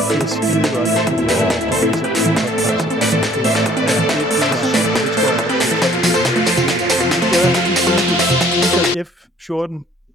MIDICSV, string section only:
0, 0, Header, 1, 2, 480
1, 0, Start_track
1, 0, Key_signature, 0, "minor"
1, 0, Tempo, 431655
1, 709, Time_signature, 4, 2, 24, 8
1, 9945, End_track
2, 0, Start_track
2, 0, Title_t, "String section"
2, 0, Program_c, 0, 48
2, 0, Note_on_c, 0, 45, 80
2, 0, Note_on_c, 0, 52, 74
2, 0, Note_on_c, 0, 60, 74
2, 0, Note_on_c, 0, 69, 73
2, 0, Note_on_c, 0, 76, 84
2, 2591, Note_off_c, 0, 76, 0
2, 2628, Note_on_c, 0, 74, 84
2, 6425, Note_off_c, 0, 45, 0
2, 6425, Note_off_c, 0, 52, 0
2, 6425, Note_off_c, 0, 60, 0
2, 6430, Note_off_c, 0, 74, 0
2, 6469, Note_on_c, 0, 41, 82
2, 6469, Note_on_c, 0, 60, 74
2, 6470, Note_on_c, 0, 53, 74
2, 6470, Note_on_c, 0, 72, 88
2, 9945, Note_off_c, 0, 41, 0
2, 9945, Note_off_c, 0, 53, 0
2, 9945, Note_off_c, 0, 60, 0
2, 9945, Note_off_c, 0, 69, 0
2, 9945, Note_off_c, 0, 72, 0
2, 9945, End_track
0, 0, End_of_file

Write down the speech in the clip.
Det er skide godt, at du, Åh. øh, du viser det i en podcast, Sebastian. Det er, Ja. det, det er Ja. ja. super. Det tror jeg, at øh, folk, der lytter med, er skide glade for. Men I kan i hvert fald lige google Nikon F14